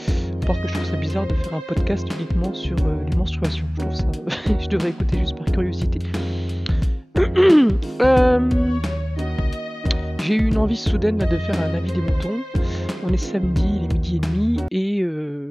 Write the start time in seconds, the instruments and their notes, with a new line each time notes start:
0.07 fingered electric bass F2, grand piano D#3 G#3 C4 F4, kick, closed hi-hat
0.42 violin section D#5, kick, closed hi-hat
0.75 grand piano D#3 G#3 C4 F4, snare, clap, closed hi-hat
1.08 violin section C5, closed hi-hat
1.30 fingered electric bass D#2, kick
1.44 closed hi-hat
1.75 fingered electric bass F2, grand piano D#3 G#3 C4 F4, kick, closed hi-hat
2.10 snare, clap, closed hi-hat
2.30 kick
2.43 grand piano D#3 G#3 C4 F4, closed hi-hat
2.64 fingered electric bass C#2
2.77 fingered electric bass D#2, grand piano D#3 A#3 C#4 F#4, kick, closed hi-hat
3.12 kick, closed hi-hat
3.45 snare, clap, closed hi-hat
3.77 grand piano D#3 A#3 C#4 F#4, closed hi-hat
3.99 fingered electric bass C#2, kick
4.13 closed hi-hat
4.44 fingered electric bass D#2, grand piano D#3 A#3 C#4 F#4, kick, closed hi-hat
4.80 snare, clap, closed hi-hat
5.00 kick
5.12 fingered electric bass C#2, grand piano D#3 A#3 C#4 F#4, kick, closed hi-hat
5.47 fingered electric bass F2, grand piano D#3 G#3 C4 F4, kick, closed hi-hat
5.82 kick, closed hi-hat
6.01 closed hi-hat
6.14 grand piano D#3 G#3 C4 F4, snare, clap, closed hi-hat
6.49 closed hi-hat
6.69 fingered electric bass D#2, kick
6.82 kick, closed hi-hat
7.15 fingered electric bass F2, grand piano D#3 G#3 C4 F4, kick, closed hi-hat
7.50 snare, clap, closed hi-hat
7.70 kick
7.82 grand piano D#3 G#3 C4 F4, open hi-hat
8.04 fingered electric bass C#2
8.16 fingered electric bass D#2, grand piano D#3 A#3 C#4 F#4, kick, closed hi-hat
8.51 violin section C#5, kick, closed hi-hat
8.84 snare, clap, closed hi-hat
9.16 grand piano D#3 A#3 C#4 F#4, violin section D#5, closed hi-hat
9.39 fingered electric bass C#2, kick
9.53 closed hi-hat
9.83 fingered electric bass D#2, grand piano D#3 A#3 C#4 F#4, kick, closed hi-hat
10.19 snare, clap, closed hi-hat
10.39 kick
10.51 fingered electric bass C#2, grand piano D#3 A#3 C#4 F#4, kick, closed hi-hat
10.86 fingered electric bass F2, grand piano D#3 G#3 C4 F4, kick, closed hi-hat
11.20 violin section D#5, kick, closed hi-hat
11.53 grand piano D#3 G#3 C4 F4, snare, clap, closed hi-hat
11.87 violin section C5, closed hi-hat
12.08 fingered electric bass D#2, kick
12.22 closed hi-hat
12.54 fingered electric bass F2, grand piano D#3 G#3 C4 F4, kick, closed hi-hat
12.89 snare, clap, closed hi-hat
13.09 kick
13.21 grand piano D#3 G#3 C4 F4, closed hi-hat
13.43 fingered electric bass C#2
13.56 fingered electric bass D#2, grand piano D#3 A#3 C#4 F#4, kick, closed hi-hat
13.90 kick, closed hi-hat
14.23 snare, clap, closed hi-hat
14.56 grand piano D#3 A#3 C#4 F#4, closed hi-hat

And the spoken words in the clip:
À part que je trouve ça bizarre de faire un podcast uniquement sur euh, les menstruations. Je trouve ça. je devrais écouter juste par curiosité. Euh, j'ai eu une envie soudaine de faire un avis des moutons. On est samedi, il est midi et demi, et